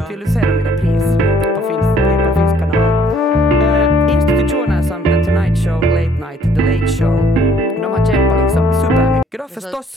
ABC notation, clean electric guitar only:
X:1
M:4/4
L:1/16
Q:"Swing 16ths" 1/4=78
K:Am
V:1 name="Clean electric guitar"
z2 [EAc] [EAc] z2 [EAc] [EAc] z2 [EAc] [EAc] z2 [EAc] z | z2 [FAd] [FAd] z2 [FAd] [FAd] z2 [FAd] [FAd] z2 [FAd] z | z2 [CEA] [CEA] z2 [CEA] [CEA] z2 [CEA] [CEA] z2 [CEA] z |]